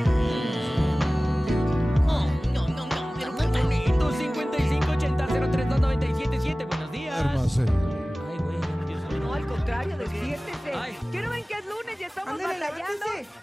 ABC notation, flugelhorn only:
X:1
M:4/4
L:1/8
Q:1/4=63
K:D
V:1 name="Flugelhorn"
B A F D2 z F A | B A F F A3 z | d B A G2 =F F A |]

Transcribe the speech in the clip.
Ah, no. Oh, no, no, no, pero qué muy bonito. 5580-032-977. Buenos días. Ay, güey, ya me dio sueño. No, al contrario, despiértese. Ay. Quiero ver que es lunes y estamos Ándale, batallando.